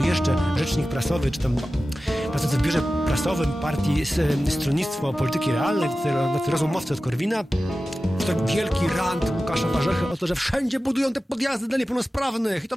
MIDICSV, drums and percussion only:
0, 0, Header, 1, 2, 480
1, 0, Start_track
1, 0, Tempo, 680272
1, 1466, Time_signature, 4, 2, 24, 8
1, 7138, End_track
2, 0, Start_track
2, 0, Title_t, "Drums"
2, 23, Note_on_c, 9, 38, 97
2, 23, Note_on_c, 9, 44, 79
2, 23, Note_on_c, 9, 51, 79
2, 93, Note_off_c, 9, 44, 0
2, 93, Note_off_c, 9, 51, 0
2, 94, Note_off_c, 9, 38, 0
2, 264, Note_on_c, 9, 36, 66
2, 266, Note_on_c, 9, 44, 74
2, 266, Note_on_c, 9, 51, 53
2, 273, Note_on_c, 9, 64, 59
2, 335, Note_off_c, 9, 36, 0
2, 336, Note_off_c, 9, 44, 0
2, 336, Note_off_c, 9, 51, 0
2, 343, Note_off_c, 9, 64, 0
2, 389, Note_on_c, 9, 51, 47
2, 389, Note_on_c, 9, 63, 59
2, 459, Note_off_c, 9, 51, 0
2, 460, Note_off_c, 9, 63, 0
2, 504, Note_on_c, 9, 36, 72
2, 505, Note_on_c, 9, 44, 69
2, 505, Note_on_c, 9, 51, 69
2, 575, Note_off_c, 9, 36, 0
2, 575, Note_off_c, 9, 44, 0
2, 575, Note_off_c, 9, 51, 0
2, 633, Note_on_c, 9, 38, 27
2, 704, Note_off_c, 9, 38, 0
2, 745, Note_on_c, 9, 44, 71
2, 745, Note_on_c, 9, 51, 52
2, 815, Note_off_c, 9, 44, 0
2, 815, Note_off_c, 9, 51, 0
2, 867, Note_on_c, 9, 63, 57
2, 869, Note_on_c, 9, 36, 76
2, 870, Note_on_c, 9, 51, 65
2, 938, Note_off_c, 9, 63, 0
2, 939, Note_off_c, 9, 36, 0
2, 940, Note_off_c, 9, 51, 0
2, 988, Note_on_c, 9, 44, 72
2, 988, Note_on_c, 9, 51, 72
2, 989, Note_on_c, 9, 38, 28
2, 1059, Note_off_c, 9, 38, 0
2, 1059, Note_off_c, 9, 44, 0
2, 1059, Note_off_c, 9, 51, 0
2, 1110, Note_on_c, 9, 38, 91
2, 1180, Note_off_c, 9, 38, 0
2, 1224, Note_on_c, 9, 44, 64
2, 1224, Note_on_c, 9, 51, 52
2, 1225, Note_on_c, 9, 36, 60
2, 1230, Note_on_c, 9, 64, 54
2, 1294, Note_off_c, 9, 44, 0
2, 1294, Note_off_c, 9, 51, 0
2, 1295, Note_off_c, 9, 36, 0
2, 1300, Note_off_c, 9, 64, 0
2, 1466, Note_on_c, 9, 36, 96
2, 1466, Note_on_c, 9, 44, 78
2, 1466, Note_on_c, 9, 51, 79
2, 1536, Note_off_c, 9, 36, 0
2, 1537, Note_off_c, 9, 44, 0
2, 1537, Note_off_c, 9, 51, 0
2, 1707, Note_on_c, 9, 44, 74
2, 1707, Note_on_c, 9, 51, 54
2, 1707, Note_on_c, 9, 63, 61
2, 1777, Note_off_c, 9, 44, 0
2, 1777, Note_off_c, 9, 51, 0
2, 1777, Note_off_c, 9, 63, 0
2, 1830, Note_on_c, 9, 36, 75
2, 1831, Note_on_c, 9, 51, 53
2, 1901, Note_off_c, 9, 36, 0
2, 1901, Note_off_c, 9, 51, 0
2, 1950, Note_on_c, 9, 44, 77
2, 1950, Note_on_c, 9, 51, 77
2, 1951, Note_on_c, 9, 38, 99
2, 2021, Note_off_c, 9, 38, 0
2, 2021, Note_off_c, 9, 44, 0
2, 2021, Note_off_c, 9, 51, 0
2, 2187, Note_on_c, 9, 36, 72
2, 2188, Note_on_c, 9, 44, 73
2, 2188, Note_on_c, 9, 51, 52
2, 2188, Note_on_c, 9, 64, 66
2, 2258, Note_off_c, 9, 36, 0
2, 2258, Note_off_c, 9, 44, 0
2, 2258, Note_off_c, 9, 51, 0
2, 2259, Note_off_c, 9, 64, 0
2, 2313, Note_on_c, 9, 63, 61
2, 2384, Note_off_c, 9, 63, 0
2, 2423, Note_on_c, 9, 44, 68
2, 2423, Note_on_c, 9, 51, 74
2, 2426, Note_on_c, 9, 36, 79
2, 2494, Note_off_c, 9, 44, 0
2, 2494, Note_off_c, 9, 51, 0
2, 2497, Note_off_c, 9, 36, 0
2, 2552, Note_on_c, 9, 38, 27
2, 2622, Note_off_c, 9, 38, 0
2, 2671, Note_on_c, 9, 44, 78
2, 2671, Note_on_c, 9, 51, 53
2, 2742, Note_off_c, 9, 44, 0
2, 2742, Note_off_c, 9, 51, 0
2, 2791, Note_on_c, 9, 63, 57
2, 2792, Note_on_c, 9, 36, 76
2, 2861, Note_off_c, 9, 63, 0
2, 2863, Note_off_c, 9, 36, 0
2, 2910, Note_on_c, 9, 44, 69
2, 2910, Note_on_c, 9, 51, 63
2, 2981, Note_off_c, 9, 44, 0
2, 2981, Note_off_c, 9, 51, 0
2, 3034, Note_on_c, 9, 38, 94
2, 3104, Note_off_c, 9, 38, 0
2, 3150, Note_on_c, 9, 36, 67
2, 3150, Note_on_c, 9, 64, 65
2, 3156, Note_on_c, 9, 44, 71
2, 3156, Note_on_c, 9, 51, 48
2, 3221, Note_off_c, 9, 36, 0
2, 3221, Note_off_c, 9, 64, 0
2, 3226, Note_off_c, 9, 44, 0
2, 3226, Note_off_c, 9, 51, 0
2, 3277, Note_on_c, 9, 51, 50
2, 3348, Note_off_c, 9, 51, 0
2, 5305, Note_on_c, 9, 49, 82
2, 5306, Note_on_c, 9, 36, 92
2, 5376, Note_off_c, 9, 36, 0
2, 5376, Note_off_c, 9, 49, 0
2, 5436, Note_on_c, 9, 38, 29
2, 5506, Note_off_c, 9, 38, 0
2, 5545, Note_on_c, 9, 44, 79
2, 5545, Note_on_c, 9, 51, 56
2, 5616, Note_off_c, 9, 44, 0
2, 5616, Note_off_c, 9, 51, 0
2, 5670, Note_on_c, 9, 51, 59
2, 5670, Note_on_c, 9, 63, 65
2, 5740, Note_off_c, 9, 63, 0
2, 5741, Note_off_c, 9, 51, 0
2, 5785, Note_on_c, 9, 44, 77
2, 5785, Note_on_c, 9, 51, 75
2, 5786, Note_on_c, 9, 38, 100
2, 5856, Note_off_c, 9, 38, 0
2, 5856, Note_off_c, 9, 44, 0
2, 5856, Note_off_c, 9, 51, 0
2, 6026, Note_on_c, 9, 44, 79
2, 6026, Note_on_c, 9, 51, 57
2, 6027, Note_on_c, 9, 38, 28
2, 6033, Note_on_c, 9, 64, 72
2, 6096, Note_off_c, 9, 44, 0
2, 6096, Note_off_c, 9, 51, 0
2, 6097, Note_off_c, 9, 38, 0
2, 6103, Note_off_c, 9, 64, 0
2, 6149, Note_on_c, 9, 36, 68
2, 6149, Note_on_c, 9, 38, 27
2, 6149, Note_on_c, 9, 51, 48
2, 6156, Note_on_c, 9, 63, 60
2, 6219, Note_off_c, 9, 51, 0
2, 6220, Note_off_c, 9, 36, 0
2, 6220, Note_off_c, 9, 38, 0
2, 6227, Note_off_c, 9, 63, 0
2, 6267, Note_on_c, 9, 63, 61
2, 6268, Note_on_c, 9, 44, 78
2, 6268, Note_on_c, 9, 51, 77
2, 6337, Note_off_c, 9, 63, 0
2, 6339, Note_off_c, 9, 44, 0
2, 6339, Note_off_c, 9, 51, 0
2, 6504, Note_on_c, 9, 36, 74
2, 6507, Note_on_c, 9, 38, 27
2, 6507, Note_on_c, 9, 44, 76
2, 6507, Note_on_c, 9, 51, 48
2, 6575, Note_off_c, 9, 36, 0
2, 6577, Note_off_c, 9, 44, 0
2, 6577, Note_off_c, 9, 51, 0
2, 6578, Note_off_c, 9, 38, 0
2, 6628, Note_on_c, 9, 51, 60
2, 6629, Note_on_c, 9, 63, 57
2, 6629, Note_on_c, 9, 64, 62
2, 6698, Note_off_c, 9, 51, 0
2, 6699, Note_off_c, 9, 63, 0
2, 6699, Note_off_c, 9, 64, 0
2, 6745, Note_on_c, 9, 44, 80
2, 6745, Note_on_c, 9, 51, 74
2, 6815, Note_off_c, 9, 44, 0
2, 6815, Note_off_c, 9, 51, 0
2, 6869, Note_on_c, 9, 36, 74
2, 6876, Note_on_c, 9, 38, 110
2, 6940, Note_off_c, 9, 36, 0
2, 6946, Note_off_c, 9, 38, 0
2, 6981, Note_on_c, 9, 64, 63
2, 6989, Note_on_c, 9, 44, 76
2, 6989, Note_on_c, 9, 51, 52
2, 7052, Note_off_c, 9, 64, 0
2, 7059, Note_off_c, 9, 44, 0
2, 7059, Note_off_c, 9, 51, 0
2, 7138, End_track
0, 0, End_of_file